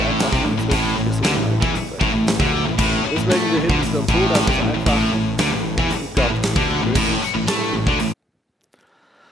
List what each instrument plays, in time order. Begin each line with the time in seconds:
Already playing: fingered electric bass A1, distorted electric guitar A2
0.19 snare, open hi-hat
0.32 fingered electric bass C2, distorted electric guitar C3, kick
0.45 fingered electric bass A1, distorted electric guitar A2
0.58 fingered electric bass A1, distorted electric guitar A2
0.70 fingered electric bass A1, distorted electric guitar A2, kick, open hi-hat
0.97 fingered electric bass A1, distorted electric guitar A2
1.23 fingered electric bass D2, distorted electric guitar D3, snare, open hi-hat
1.36 fingered electric bass A1, distorted electric guitar A2
1.62 fingered electric bass E2, distorted electric guitar E3, kick
1.74 muted distorted electric guitar stroke, muted fingered electric bass stroke, open hi-hat
2.01 fingered electric bass A1, distorted electric guitar A2, kick
2.14 fingered electric bass A1, distorted electric guitar A2
2.27 snare, open hi-hat
2.40 fingered electric bass D2, distorted electric guitar D3, kick
2.66 fingered electric bass A1, distorted electric guitar A2
2.78 fingered electric bass A1, distorted electric guitar A2, kick, crash
3.04 muted fingered electric bass stroke, muted distorted electric guitar stroke
3.17 fingered electric bass A1, distorted electric guitar A2
3.30 fingered electric bass A2, distorted electric guitar A3, snare, open hi-hat
3.56 fingered electric bass A1, distorted electric guitar A2
3.69 fingered electric bass D2, distorted electric guitar D3, kick
3.82 fingered electric bass A1, distorted electric guitar A2, open hi-hat
4.08 fingered electric bass A1, distorted electric guitar A2, kick
4.34 snare, open hi-hat
4.47 fingered electric bass C2, distorted electric guitar C3, kick
4.61 fingered electric bass A1, distorted electric guitar A2
4.73 fingered electric bass A1, distorted electric guitar A2
4.86 fingered electric bass A1, distorted electric guitar A2, kick, open hi-hat
5.13 fingered electric bass A1, distorted electric guitar A2
5.38 fingered electric bass D2, distorted electric guitar D3, snare, open hi-hat
5.52 fingered electric bass A1, distorted electric guitar A2
5.77 fingered electric bass E2, distorted electric guitar E3, kick
5.91 muted fingered electric bass stroke, muted distorted electric guitar stroke, open hi-hat
6.17 fingered electric bass A1, distorted electric guitar A2, kick
6.30 fingered electric bass A1, distorted electric guitar A2
6.43 snare, open hi-hat
6.56 fingered electric bass D2, distorted electric guitar D3, kick
6.83 fingered electric bass A1, distorted electric guitar A2
6.95 fingered electric bass A1, distorted electric guitar A2, kick, crash
7.22 muted fingered electric bass stroke, muted distorted electric guitar stroke
7.34 fingered electric bass A1, distorted electric guitar A2
7.47 fingered electric bass A2, distorted electric guitar A3, snare, open hi-hat
7.73 fingered electric bass A1, distorted electric guitar A2
7.87 fingered electric bass D2, distorted electric guitar D3, kick
7.99 fingered electric bass A1, distorted electric guitar A2, open hi-hat